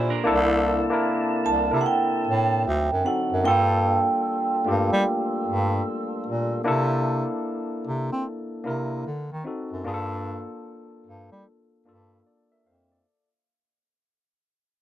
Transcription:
Already playing: bass clarinet A#2, tine electric piano A#3 D4 F4 G4
0.10 clean electric guitar D4 A#4
0.24 bass clarinet C2, tonewheel organ C3 C4 D4 E4 A5, tine electric piano A#3 D4 E4 A4
0.90 tine electric piano A#3 D4 E4 A#4
1.46 bass clarinet C2, vibraphone A5
1.71 bass clarinet C3, tine electric piano D4 E4 A4 A#4
1.81 vibraphone F#5
1.86 vibraphone G5
2.28 bass clarinet A2
2.65 bass clarinet D2, tonewheel organ D3 F#3 C4 D#4
2.92 bass clarinet F#2
3.05 tine electric piano C4 D#4 F#4 A4, vibraphone F#5
3.32 bass clarinet F#2
3.44 bass clarinet G2, tonewheel organ G3 A#3 F4 A4, tine electric piano A#3 D4 F4 A4, vibraphone G5
4.65 bass clarinet G2, tine electric piano A3 D4 F4 G4
4.71 tine electric piano A#3
4.93 bass clarinet G3
5.47 bass clarinet G2
6.27 bass clarinet A#2
6.64 bass clarinet C3, tine electric piano A#3 D4 E4 A4
7.87 bass clarinet C3
8.12 bass clarinet C4
8.64 bass clarinet C3, tine electric piano A#3 D4 E4 A#4
9.07 bass clarinet D3
9.33 bass clarinet D#3
9.44 tine electric piano C4 D#4 F#4 A4
9.72 bass clarinet F#2
9.84 bass clarinet G2, tine electric piano A#3 D4 F4 G#4
9.94 tine electric piano A4
11.06 bass clarinet G2
11.32 bass clarinet G3
11.85 bass clarinet G2, tine electric piano A#3 D4 F4 A4
12.27 tine electric piano A4 D5
12.52 tine electric piano A#4 E5
12.66 bass clarinet F2, tine electric piano C5 F5
12.92 tine electric piano A4 D5

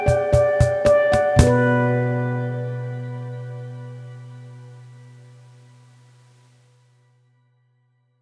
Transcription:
Already playing: handpan B3 F#5
0.06 handpan D5, cajon bass
0.33 handpan D5, cajon bass
0.60 cajon bass
0.85 handpan D5, cajon slap
1.12 handpan F#5, cajon slap
1.36 handpan B2 B3, cajon bass
1.43 handpan B4

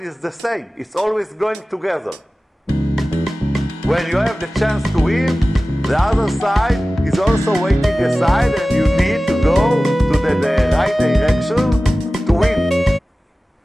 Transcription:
0.40 closed hi-hat
0.97 closed hi-hat
1.55 closed hi-hat
2.12 closed hi-hat
2.67 fretless electric bass C#2, reed electric piano E3 G#3 B3 D#4, ride
2.98 cross-stick, ride
3.11 fretless electric bass E2, ride
3.25 muted fretless electric bass stroke, cross-stick, ride
3.41 fretless electric bass C#2
3.55 cross-stick, ride
3.69 ride
3.83 fretless electric bass C#2, ride
3.98 muted fretless electric bass stroke, cross-stick
4.12 fretless electric bass B1, ride
4.26 cross-stick, ride
4.40 muted fretless electric bass stroke, ride
4.56 fretless electric bass C#2, cross-stick
4.69 ride
4.84 fretless electric bass G#1, cross-stick, ride
4.97 fretless electric bass E2, reed electric piano E3 G#3 B3 E4, kick, ride
5.28 cross-stick, ride
5.41 fretless electric bass G#1, kick, ride
5.55 kick, cross-stick, ride
5.68 fretless electric bass C#2
5.84 cross-stick, ride
5.99 kick, ride
6.12 fretless electric bass C#2, kick, ride
6.28 cross-stick
6.40 reed electric piano F#5, ride
6.56 kick, cross-stick, ride
6.69 fretless electric bass F#2, reed electric piano E5, kick, snare
6.98 fretless electric bass C#2, mid tom
7.13 muted fretless electric bass stroke, snare
7.26 fretless electric bass C#2, reed electric piano E3 G#3 B3 D#4, kick, cross-stick, crash
7.41 closed hi-hat
7.55 muted fretless electric bass stroke, cross-stick, closed hi-hat
7.70 fretless electric bass C#3, kick
7.83 soprano saxophone D#5, kick, cross-stick, closed hi-hat
7.98 fretless electric bass B2
8.13 soprano saxophone C#5, closed hi-hat
8.27 fretless electric bass C#2, kick, cross-stick, closed hi-hat
8.42 kick, closed hi-hat
8.56 muted fretless electric bass stroke, cross-stick, closed hi-hat
8.70 fretless electric bass B1, reed electric piano E3 G#3 B3 D#4, closed hi-hat
8.85 kick, closed hi-hat
8.99 fretless electric bass F#2, kick, cross-stick, closed hi-hat
9.27 fretless electric bass E2, reed electric piano E3 G#3 B3 C#4, cross-stick, closed hi-hat
9.43 kick
9.55 fretless electric bass C#3, reed electric piano E3 G#3 B3 D#4, soprano saxophone B4, kick, cross-stick, closed hi-hat
9.71 closed hi-hat
9.85 soprano saxophone B4, cross-stick, closed hi-hat
10.00 fretless electric bass C#2, kick, closed hi-hat
10.13 kick, cross-stick, closed hi-hat
10.28 fretless electric bass F#2, closed hi-hat
10.42 soprano saxophone D#5, closed hi-hat
10.58 fretless electric bass E2, kick, cross-stick
10.71 kick, closed hi-hat
10.85 muted fretless electric bass stroke, cross-stick, closed hi-hat
10.99 fretless electric bass B2, reed electric piano E3 G#3 B3 D#4, closed hi-hat
11.15 kick, closed hi-hat
11.28 fretless electric bass B1, kick, cross-stick, closed hi-hat
11.43 closed hi-hat
11.56 fretless electric bass G#1, reed electric piano F#3 A#3 B3 D#4, cross-stick, closed hi-hat
11.72 kick, closed hi-hat
11.85 fretless electric bass G#1, kick, cross-stick, closed hi-hat
12.00 closed hi-hat
12.13 muted fretless electric bass stroke, cross-stick, closed hi-hat
12.29 fretless electric bass G#2, kick
12.41 soprano saxophone D#5, kick, cross-stick, closed hi-hat
12.56 fretless electric bass F2
12.71 soprano saxophone C#5, closed hi-hat
12.86 fretless electric bass G#1, kick, cross-stick, closed hi-hat

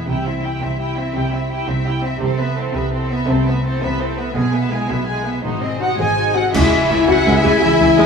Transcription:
Already playing: harp E4
0.07 double bass section C2, cello section C3, harp C3, viola section E4, violin section G4 G5
0.25 harp C4, viola section C4, violin section E4 E5
0.43 harp E4, viola section E4, violin section G4 G5
0.61 double bass section C2, cello section C3, viola section C4, violin section E4 E5, harp G4
0.80 harp E4, viola section E4, violin section G4 G5
0.97 viola section C4, harp C4, violin section E4 E5
1.14 double bass section C2, cello section C3, harp G3, viola section E4, violin section G4 G5
1.32 viola section C4, harp C4, violin section E4 E5
1.50 harp E4, viola section E4, violin section G4 G5
1.67 double bass section C2, cello section C3, viola section C4, violin section E4 E5, harp G4
1.86 harp E4, viola section E4, violin section G4 G5
2.03 viola section C4, harp C4, violin section E4 E5
2.21 double bass section C2, cello section C3, harp C3, viola section C4, violin section A4 C5
2.39 viola section B3, harp B3, violin section B4 E5
2.56 viola section C4, harp E4, violin section A4 C5
2.74 double bass section C2, cello section C3, viola section B3, harp A4, violin section B4 E5
2.92 viola section C4, harp E4, violin section A4 C5
3.10 harp B3, viola section B3, violin section B4 E5
3.28 double bass section C2, harp C3, cello section C3, viola section C4, violin section A4 C5
3.46 harp A3, viola section B3, violin section B4 E5
3.64 viola section C4, harp E4, violin section A4 C5
3.82 double bass section C2, cello section C3, viola section B3, harp A4, violin section B4 E5
4.00 viola section C4, harp E4, violin section A4 C5
4.18 viola section B3, harp B3, violin section B4 E5
4.35 double bass section B1, cello section B2, harp B2, viola section G#3, violin section G#4 G#5
4.52 viola section B3, harp B3, violin section B4 E5
4.71 viola section G#3, harp E4, violin section G#4 G#5
4.89 double bass section B1, cello section B2, viola section B3, violin section B4 E5
5.07 viola section G#3, harp E4, violin section G#4 G#5
5.25 viola section B3, harp B3, violin section B4 E5
5.44 double bass section G#1, cello section G#2, harp G#2, viola section D#4, violin section F#4 C5
5.62 harp C4, viola section C4, violin section G#4 D#5
5.80 viola section D#4, harp D#4, violin section F#4 C5 F#5, french horn section F#4, flute section F#5
5.98 double bass section G#1, cello section G#2, viola section C4, harp F#4, violin section G#4 D#5 G#5, french horn section G#4, flute section G#5
6.17 harp D#4, viola section D#4, violin section F#4 C5
6.34 viola section C4, harp C4, french horn section F#4, violin section G#4 D#5 F#5, flute section F#5
6.53 cello section C#2, double bass section C#2, tuba C#2, harp C#3, viola section G#3 E4, french horn section E4, violin section E5 G#5, flute section E5, clarinet E5, oboe G#5, concert bass drum, crash
6.72 harp C#4
6.89 cello section C#2, double bass section C#2, tuba C#2, viola section C#3, french horn section E4, harp E4, violin section E5, flute section E5
7.07 cello section C#2, tuba C#2, double bass section C#2, viola section E3, french horn section F#4, flute section F#5, violin section F#5
7.26 cello section C#2, tuba C#2, double bass section C#2, viola section G#3, harp C#5
7.35 french horn section E4, violin section E5, flute section E5
7.43 tuba C#2, cello section C#2, double bass section C#2, viola section E3, french horn section G#4, violin section G#5, flute section G#5
7.61 tuba C#2, cello section C#2, double bass section C#2, viola section C#3, harp E3, french horn section E4, violin section E5, flute section E5
7.80 tuba C#2, cello section C#2, double bass section C#2, viola section E3, harp C#4
7.97 cello section C#2, tuba C#2, double bass section C#2, viola section G#3, french horn section D#4, violin section D#5, flute section D#5

